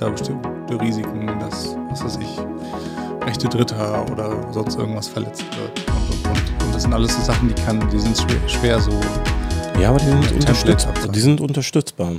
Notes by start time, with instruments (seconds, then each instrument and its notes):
Already playing: analog synth pad E3 B3 F#4 G#4 C#5 D#5 G#5
0.07 synth stab E2 G#3 B3 D#4 F#4, synth arpeggio sound B4
0.20 synth arpeggio sound G#4, muted conga, high conga, low conga
0.31 synth arpeggio sound B3
0.44 synth stab E2 G#3 B3 D#4 F#4, synth arpeggio sound E4, muted conga
0.55 synth arpeggio sound E4
0.68 synth arpeggio sound E4
0.79 synth stab E2 G#3 B3 D#4 F#4, synth arpeggio sound E4, muted conga
0.92 synth arpeggio sound G#4
1.03 synth stab E2 G#3 B3 D#4 F#4, synth arpeggio sound E4, muted conga
1.17 synth arpeggio sound B3
1.28 synth stab E2 G#3 B3 D#4 G#4, synth arpeggio sound E4
1.41 synth arpeggio sound E4, muted conga
1.52 synth stab E2 G#3 B3 D#4 F#4, synth arpeggio sound B4, high conga
1.65 synth arpeggio sound G#4, muted conga
1.76 synth arpeggio sound B3
1.89 synth arpeggio sound E4, low conga
2.00 synth stab E2 G#3 B3 D#4 F#4, synth arpeggio sound E4, muted conga
2.13 synth arpeggio sound E4, high conga, low conga
2.24 synth arpeggio sound E4, muted conga
2.37 synth stab E2 G#3 B3 D#4 F#4, synth arpeggio sound G#4
2.49 synth arpeggio sound E4
2.61 synth arpeggio sound B3, muted conga
2.73 synth stab E2 G#3 B3 D#4 F#4, synth arpeggio sound E4, high conga
2.86 synth arpeggio sound E4, muted conga
2.97 synth stab E2 G#3 B3 D#4 F#4, synth arpeggio sound B4
3.10 synth arpeggio sound G#4
3.21 synth stab E2 G#3 B3 D#4 G#4, synth arpeggio sound B3, muted conga
3.34 synth arpeggio sound E4, low conga
3.46 synth stab E2 G#3 B3 D#4 F#4, synth arpeggio sound E4, muted conga, high conga
3.59 synth arpeggio sound E4
3.70 synth arpeggio sound E4
3.83 synth arpeggio sound G#4, muted conga
3.94 synth stab E2 G#3 B3 D#4 F#4, synth arpeggio sound E4
4.07 synth arpeggio sound B3, muted conga, high conga, low conga
4.18 synth arpeggio sound E4
4.31 synth stab E2 G#3 B3 D#4 F#4, synth arpeggio sound E4
4.42 synth arpeggio sound B4, muted conga
4.55 synth arpeggio sound G#4
4.66 synth stab E2 G#3 B3 D#4 F#4, synth arpeggio sound B3, muted conga, high conga
4.80 synth arpeggio sound E4
4.91 swell
5.39 snare
5.52 snare
5.76 snare
5.87 fm bass E1, synth stab G#3 B3 D#4 F#4, analog synth pad B3 F#4 G#4 B4 D#5, synth arpeggio sound E4, kick, closed hi-hat, crash, sub drop
6.00 analog synth pad E3, synth arpeggio sound E4
6.12 synth arpeggio sound E4, analog synth pad G#5, open hi-hat
6.18 analog synth pad D#5
6.24 fm bass E2, synth stab G#3 B3 D#4 F#4, synth arpeggio sound G#4, closed hi-hat
6.36 synth arpeggio sound E4, kick, clap, closed hi-hat
6.49 fm bass B1, synth arpeggio sound B3
6.60 synth stab G#3 B3 D#4 F#4, synth arpeggio sound E4, open hi-hat
6.73 synth arpeggio sound E4, closed hi-hat
6.84 fm bass E1, synth stab G#3 B3 D#4 F#4, synth arpeggio sound B4, kick, closed hi-hat
6.97 synth arpeggio sound G#4
7.08 synth stab G#3 B3 D#4 G#4, synth arpeggio sound B3, open hi-hat
7.21 fm bass E1, synth arpeggio sound E4, closed hi-hat
7.33 synth stab G#3 B3 D#4 F#4, synth arpeggio sound E4, kick, clap, closed hi-hat
7.46 synth arpeggio sound E4
7.57 fm bass E2, synth arpeggio sound E4, open hi-hat
7.70 synth arpeggio sound G#4, closed hi-hat
7.81 fm bass E1, synth stab G#3 B3 D#4 F#4, synth arpeggio sound E4, kick, closed hi-hat
7.94 synth arpeggio sound B3
8.05 synth arpeggio sound E4, open hi-hat
8.18 fm bass E2, synth stab G#3 B3 D#4 F#4, synth arpeggio sound E4, closed hi-hat
8.29 synth arpeggio sound B4, kick, clap, closed hi-hat
8.42 fm bass B1, synth arpeggio sound G#4
8.54 synth stab G#3 B3 D#4 F#4, synth arpeggio sound B3, open hi-hat
8.67 synth arpeggio sound E4, closed hi-hat
8.78 fm bass E1, synth stab G#3 B3 D#4 F#4, synth arpeggio sound E4, kick, closed hi-hat
8.91 synth arpeggio sound E4, open hi-hat
9.02 synth stab G#3 B3 D#4 G#4, synth arpeggio sound E4, open hi-hat
9.15 fm bass E1, synth arpeggio sound G#4, closed hi-hat
9.26 synth stab G#3 B3 D#4 F#4, synth arpeggio sound E4, kick, clap, closed hi-hat
9.39 synth arpeggio sound B3
9.50 fm bass E2, synth arpeggio sound E4, open hi-hat
9.63 synth arpeggio sound E4, closed hi-hat
9.74 fm bass E1, synth stab G#3 B3 D#4 F#4, synth arpeggio sound B4, kick, closed hi-hat
9.88 synth arpeggio sound G#4
9.99 synth arpeggio sound B3, open hi-hat
10.12 fm bass E2, synth stab G#3 B3 D#4 F#4, synth arpeggio sound E4, closed hi-hat
10.23 synth arpeggio sound E4, kick, clap, closed hi-hat
10.36 fm bass B1, synth arpeggio sound E4
10.47 synth stab G#3 B3 D#4 F#4, synth arpeggio sound E4, open hi-hat
10.60 synth arpeggio sound G#4, closed hi-hat
10.71 fm bass E1, synth stab G#3 B3 D#4 F#4, synth arpeggio sound E4, kick, closed hi-hat
10.84 synth arpeggio sound B3
10.95 synth stab G#3 B3 D#4 G#4, synth arpeggio sound E4, open hi-hat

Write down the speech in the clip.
da bestimmte Risiken, dass, was weiß ich, Rechte Dritter oder sonst irgendwas verletzt wird und und und. Und das sind alles so Sachen, die kann, die sind schwer, schwer so ja, aber die sind, unterstütz die sind unterstützbar.